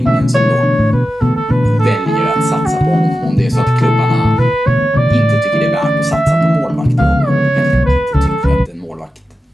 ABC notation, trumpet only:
X:1
M:6/8
L:1/16
Q:3/8=69
K:Bdor
V:1 name="Trumpet"
e2 c4 B2 A A B2 | A2 A4 F4 z2 | A2 A4 B2 c2 d2- | d4 d2 e4 z2 |
^e2 c4 B2 A A B2 |]